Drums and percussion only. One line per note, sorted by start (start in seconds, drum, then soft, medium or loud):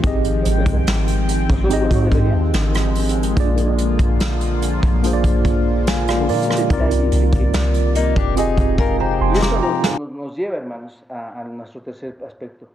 0.04 kick loud
0.04 closed hi-hat medium
0.24 closed hi-hat medium
0.45 closed hi-hat medium
0.66 kick medium
0.66 closed hi-hat medium
0.87 snare loud
0.87 closed hi-hat medium
1.08 closed hi-hat medium
1.29 closed hi-hat medium
1.49 kick loud
1.49 closed hi-hat soft
1.70 closed hi-hat medium
1.91 kick medium
1.91 closed hi-hat medium
2.12 kick loud
2.12 closed hi-hat soft
2.54 snare loud
2.54 closed hi-hat medium
2.74 cross-stick loud
2.74 closed hi-hat medium
2.95 closed hi-hat soft
2.95 open hi-hat medium
3.09 closed hi-hat soft
3.23 closed hi-hat medium
3.37 kick loud
3.37 closed hi-hat medium
3.57 closed hi-hat medium
3.78 closed hi-hat medium
3.99 kick medium
3.99 closed hi-hat medium
4.20 snare loud
4.20 closed hi-hat medium
4.41 closed hi-hat medium
4.62 closed hi-hat medium
4.83 kick loud
4.83 closed hi-hat soft
5.04 closed hi-hat medium
5.24 kick medium
5.24 closed hi-hat medium
5.45 kick loud
5.45 closed hi-hat soft
5.87 snare loud
5.87 closed hi-hat medium
6.08 cross-stick loud
6.08 closed hi-hat medium
6.29 closed hi-hat soft
6.29 open hi-hat medium
6.43 closed hi-hat soft
6.51 cross-stick medium
6.56 closed hi-hat medium
6.70 kick loud
6.70 closed hi-hat medium
6.91 closed hi-hat medium
7.12 closed hi-hat medium
7.33 kick medium
7.33 closed hi-hat medium
7.53 snare loud
7.53 closed hi-hat medium
7.74 closed hi-hat medium
7.95 closed hi-hat medium
8.16 kick loud
8.16 closed hi-hat soft
8.37 closed hi-hat medium
8.57 kick loud
8.57 closed hi-hat medium
8.78 kick loud
8.78 closed hi-hat soft
9.42 snare medium
9.84 snare loud